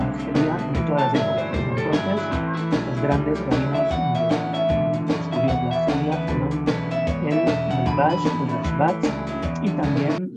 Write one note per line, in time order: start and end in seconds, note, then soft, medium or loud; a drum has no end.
0.00 0.34 C2 medium
0.00 0.72 A2 medium
0.00 0.16 D3 loud
0.00 0.16 C4 loud
0.00 0.15 D4 loud
0.18 0.33 D3 medium
0.18 0.33 C4 medium
0.18 closed hi-hat medium
0.34 0.73 B1 loud
0.34 0.56 D3 medium
0.34 0.57 D3 medium
0.34 0.58 A3 medium
0.34 0.56 B3 loud
0.34 0.58 C4 medium
0.34 0.58 F#4 loud
0.34 snare loud
0.34 closed hi-hat medium
0.57 0.72 D3 medium
0.57 0.73 B3 medium
0.57 0.75 C4 soft
0.57 0.74 F#4 medium
0.57 closed hi-hat medium
0.73 1.13 A1 medium
0.73 0.95 A2 medium
0.73 1.51 A2 loud
0.73 0.95 E3 loud
0.73 kick loud
0.73 closed hi-hat medium
0.97 1.11 A2 medium
0.97 1.12 E3 medium
0.97 1.14 A5 loud
0.97 closed hi-hat medium
1.12 1.52 G1 loud
1.12 1.34 A2 medium
1.12 1.52 E3 medium
1.12 1.35 F#3 medium
1.12 1.52 G3 medium
1.12 1.52 C#4 medium
1.12 1.53 E4 medium
1.12 1.37 E5 medium
1.12 snare loud
1.12 closed hi-hat medium
1.37 1.51 A2 medium
1.37 1.52 F#3 medium
1.37 1.52 C5 medium
1.37 closed hi-hat medium
1.53 1.92 F#1 medium
1.53 2.30 E2 medium
1.53 1.74 A2 medium
1.53 1.75 G3 medium
1.53 1.76 C5 medium
1.53 kick loud
1.53 snare soft
1.53 closed hi-hat medium
1.77 1.91 A2 medium
1.77 1.92 G3 medium
1.77 1.93 A4 medium
1.77 closed hi-hat medium
1.92 2.32 G1 loud
1.92 2.14 A2 medium
1.92 2.31 E3 medium
1.92 2.15 F#3 loud
1.92 2.31 G3 medium
1.92 2.32 C#4 medium
1.92 2.16 E4 medium
1.92 2.32 E4 loud
1.92 snare loud
1.92 closed hi-hat medium
2.17 2.31 A2 medium
2.17 2.31 F#3 medium
2.17 2.33 E4 medium
2.17 closed hi-hat medium
2.31 2.71 A1 medium
2.31 3.08 A2 medium
2.31 2.54 A2 medium
2.31 2.54 E3 loud
2.31 2.55 C4 medium
2.31 kick loud
2.31 closed hi-hat medium
2.54 2.71 A2 medium
2.54 2.71 E3 medium
2.54 3.32 E4 loud
2.54 snare soft
2.54 closed hi-hat medium
2.71 3.10 B1 medium
2.71 2.94 A2 medium
2.71 2.94 E3 medium
2.71 2.94 F#3 medium
2.71 2.94 G3 medium
2.71 2.95 C#4 loud
2.71 2.94 E4 loud
2.71 snare loud
2.71 closed hi-hat medium
2.95 3.11 A2 medium
2.95 3.11 F#3 medium
2.95 3.12 C#4 medium
2.95 3.11 E4 medium
2.95 closed hi-hat medium
3.11 3.50 C#2 medium
3.11 3.87 E2 medium
3.11 3.33 A2 medium
3.11 3.33 G3 medium
3.11 kick loud
3.11 closed hi-hat medium
3.35 3.49 A2 medium
3.35 3.50 G3 medium
3.35 snare soft
3.35 closed hi-hat medium
3.51 3.89 D2 medium
3.51 3.72 A2 medium
3.51 3.74 E3 medium
3.51 3.73 F#3 loud
3.51 3.74 G3 medium
3.51 3.74 C#4 medium
3.51 3.72 E4 medium
3.51 kick medium
3.51 snare loud
3.51 closed hi-hat medium
3.73 3.89 A2 medium
3.73 3.90 F#3 medium
3.73 3.90 C#4 soft
3.73 3.89 E4 medium
3.73 3.90 E5 medium
3.73 closed hi-hat medium
3.89 4.66 E2 medium
3.89 4.29 E2 medium
3.89 4.12 E2 medium
3.89 4.12 B2 medium
3.89 4.14 F#5 medium
3.89 kick loud
3.89 snare soft
3.89 closed hi-hat medium
4.14 4.28 E2 medium
4.14 4.29 B2 medium
4.14 4.30 E5 medium
4.14 snare soft
4.14 closed hi-hat medium
4.29 4.51 E2 medium
4.29 4.68 A2 loud
4.29 4.51 C#3 medium
4.29 4.52 D3 loud
4.29 4.53 G#3 medium
4.29 4.53 B3 medium
4.29 4.51 E4 medium
4.29 4.53 F#5 medium
4.29 snare loud
4.29 closed hi-hat medium
4.52 4.67 E2 medium
4.52 4.68 C#3 medium
4.52 4.69 B3 soft
4.52 4.68 E4 medium
4.52 4.92 E5 medium
4.52 closed hi-hat medium
4.68 4.90 E2 medium
4.68 4.92 G#2 medium
4.68 5.45 B2 medium
4.68 4.91 D3 loud
4.68 kick loud
4.68 closed hi-hat medium
4.93 5.07 E2 medium
4.93 5.08 G#2 soft
4.93 5.08 D3 medium
4.93 closed hi-hat medium
5.07 5.30 E2 medium
5.07 5.47 F#2 medium
5.07 5.31 C#3 medium
5.07 5.31 D3 medium
5.07 5.31 G#3 medium
5.07 5.31 B3 medium
5.07 5.30 E4 medium
5.07 snare loud
5.07 closed hi-hat medium
5.32 5.47 E2 medium
5.32 5.47 C#3 medium
5.32 5.48 B3 medium
5.32 5.48 E4 medium
5.32 5.48 E5 loud
5.32 closed hi-hat medium
5.48 6.24 E2 medium
5.48 5.70 E2 medium
5.48 5.87 E2 medium
5.48 5.70 B2 loud
5.48 5.71 F#5 loud
5.48 kick loud
5.48 closed hi-hat medium
5.71 5.87 E2 medium
5.71 5.87 B2 medium
5.71 5.88 E5 loud
5.71 closed hi-hat medium
5.87 6.27 D2 loud
5.87 6.09 E2 medium
5.87 6.10 C#3 medium
5.87 6.10 D3 medium
5.87 6.11 G#3 medium
5.87 6.11 B3 loud
5.87 6.10 E4 medium
5.87 6.11 F#5 medium
5.87 snare loud
5.87 closed hi-hat medium
6.11 6.26 E2 medium
6.11 6.26 C#3 medium
6.11 6.28 B3 soft
6.11 6.27 E4 medium
6.11 6.50 B4 medium
6.11 closed hi-hat medium
6.27 6.66 C#2 medium
6.27 6.49 E2 medium
6.27 7.03 B2 medium
6.27 6.49 D3 medium
6.27 kick loud
6.27 closed hi-hat medium
6.51 6.66 E2 medium
6.51 6.66 D3 medium
6.51 closed hi-hat medium
6.66 7.06 B1 loud
6.66 6.88 E2 medium
6.66 6.89 C#3 medium
6.66 6.89 D3 medium
6.66 6.90 G#3 medium
6.66 6.90 B3 medium
6.66 6.89 E4 loud
6.66 6.91 B4 medium
6.66 snare loud
6.66 closed hi-hat medium
6.90 7.05 E2 medium
6.90 7.06 C#3 medium
6.90 7.07 B3 medium
6.90 7.06 E4 medium
6.90 7.07 E5 medium
6.90 closed hi-hat medium
7.06 7.45 G#1 loud
7.06 7.28 E2 medium
7.06 7.83 E2 medium
7.06 7.28 B2 loud
7.06 7.30 C#5 medium
7.06 kick loud
7.06 closed hi-hat loud
7.30 7.45 E2 medium
7.30 7.45 B2 medium
7.30 7.69 E5 medium
7.30 closed hi-hat medium
7.46 7.85 E1 loud
7.46 7.67 E2 medium
7.46 7.67 C#3 medium
7.46 7.69 D3 medium
7.46 7.69 G#3 medium
7.46 7.69 B3 medium
7.46 7.68 E4 medium
7.46 snare loud
7.46 closed hi-hat medium
7.69 7.84 E2 medium
7.69 7.84 C#3 medium
7.69 7.86 B3 soft
7.69 7.85 E4 medium
7.69 7.86 F#5 medium
7.69 closed hi-hat medium
7.85 8.24 F#1 medium
7.85 8.07 E2 medium
7.85 8.62 B2 medium
7.85 8.07 D3 loud
7.85 8.08 B5 medium
7.85 kick loud
7.85 closed hi-hat medium
8.09 8.23 E2 medium
8.09 8.23 D3 medium
8.09 9.24 B5 loud
8.09 snare soft
8.09 closed hi-hat medium
8.24 8.64 G#1 loud
8.24 8.46 E2 medium
8.24 8.46 C#3 medium
8.24 8.48 D3 medium
8.24 8.48 G#3 medium
8.24 8.48 B3 medium
8.24 8.47 E4 medium
8.24 snare loud
8.24 closed hi-hat medium
8.48 8.63 E2 medium
8.48 8.63 C#3 medium
8.48 8.65 B3 soft
8.48 8.64 E4 medium
8.48 closed hi-hat medium
8.64 8.86 A1 medium
8.64 8.85 A2 medium
8.64 9.41 A2 medium
8.64 8.86 E3 loud
8.64 kick loud
8.64 closed hi-hat medium
8.87 9.03 A1 soft
8.87 9.02 A2 medium
8.87 9.02 E3 medium
8.87 closed hi-hat medium
9.03 9.43 C#2 medium
9.03 9.25 A2 medium
9.03 9.27 E3 medium
9.03 9.25 F#3 medium
9.03 9.27 G3 medium
9.03 9.27 C#4 medium
9.03 9.26 E4 medium
9.03 snare loud
9.03 closed hi-hat medium
9.27 9.42 A2 medium
9.27 9.42 F#3 medium
9.27 9.44 C#4 medium
9.27 9.43 E4 medium
9.27 closed hi-hat medium
9.42 9.64 E2 medium
9.42 10.18 E2 medium
9.42 9.82 E2 medium
9.42 9.64 B2 loud
9.42 kick loud
9.42 closed hi-hat medium
9.67 9.81 E2 medium
9.67 9.81 D3 medium
9.67 closed hi-hat medium
9.82 10.04 E2 medium
9.82 10.18 G#2 medium
9.82 10.04 C#3 medium
9.82 10.05 D3 medium
9.82 10.06 G#3 medium
9.82 10.06 B3 medium
9.82 10.04 E4 medium
9.82 kick medium
9.82 snare medium
9.96 snare medium
10.06 10.18 E2 medium
10.06 10.18 C#3 medium
10.06 10.18 B3 soft
10.06 10.18 E4 medium
10.06 snare medium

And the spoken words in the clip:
Argelia de todas las épocas. Desde entonces, los grandes rabinos de, los judíos de Argelia fueron el Ribash, el Rashbatz y también